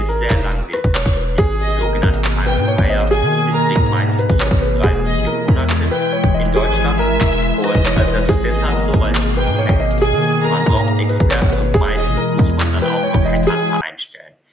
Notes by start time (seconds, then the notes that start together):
Already playing: G#1
0.09 A#4
0.30 E1, kick, clap, closed hi-hat
0.41 closed hi-hat
0.52 closed hi-hat
0.73 B4, cross-stick, closed hi-hat
0.84 E1, kick, closed hi-hat
0.95 C#5, clap
1.06 E1, kick
1.17 B4, closed hi-hat
1.38 G#1 B2 A#3 G#4, kick, closed hi-hat
1.60 D#5
1.70 closed hi-hat
1.81 G1 A#4, closed hi-hat
2.03 G#1, kick
2.14 closed hi-hat
2.24 clap
2.46 B4 G5
2.57 G#2, closed hi-hat
2.68 C#5
2.78 G#1, kick, closed hi-hat
2.89 D#5
3.00 closed hi-hat
3.07 G#4 G#5, closed hi-hat
3.14 closed hi-hat
3.22 D#3
3.54 A#4 A#5
3.76 G#2, kick, closed hi-hat
3.86 closed hi-hat
3.97 closed hi-hat
4.19 B4, closed hi-hat
4.30 G#1, kick, closed hi-hat
4.40 C#5, clap
4.51 G#1, kick
4.62 B4, closed hi-hat
4.83 E1 E3 G#3 E4 G#4, kick, closed hi-hat
5.05 D#5
5.16 G#1, closed hi-hat
5.27 A#4, closed hi-hat
5.48 E2, kick
5.59 closed hi-hat
5.70 clap
5.91 B4 G5
6.02 closed hi-hat
6.13 C#5
6.24 E1, kick, closed hi-hat
6.34 D#5
6.45 closed hi-hat
6.53 G#4 G#5, closed hi-hat
6.60 closed hi-hat
6.67 G#1
6.99 A#4 E5
7.21 E1, kick, clap, closed hi-hat
7.32 closed hi-hat
7.42 closed hi-hat
7.64 B4 D#5, cross-stick, closed hi-hat
7.75 E1, kick, closed hi-hat
7.86 C#5, clap
7.96 E1, kick
8.07 B4, closed hi-hat
8.29 G#1 B2 A#3 G#4, kick, closed hi-hat
8.50 D#5
8.61 closed hi-hat
8.72 G1 A#4, closed hi-hat
8.94 G#1, kick
9.04 closed hi-hat
9.15 clap
9.37 B4 G5
9.48 G#2, closed hi-hat
9.58 C#5
9.69 G#1, kick, closed hi-hat
9.80 D#5
9.91 closed hi-hat
9.98 G#4 G#5, closed hi-hat
10.05 closed hi-hat
10.12 D#3
10.44 A#4 A#5
10.66 G#2, kick, closed hi-hat
10.77 closed hi-hat
10.88 closed hi-hat
11.09 B4, closed hi-hat
11.20 G#1, kick, closed hi-hat
11.31 C#5, clap
11.42 G#1, kick
11.52 B4, closed hi-hat
11.74 E1 E3 G#3 E4 G#4, kick, closed hi-hat
11.96 D#5
12.06 G#1, closed hi-hat
12.17 A#4, closed hi-hat
12.39 E2, kick
12.50 closed hi-hat
12.60 clap
12.82 B4 G5
12.93 closed hi-hat
13.03 C#5
13.14 E1, kick, closed hi-hat
13.25 D#5
13.36 closed hi-hat
13.43 G#4 G#5, closed hi-hat
13.50 closed hi-hat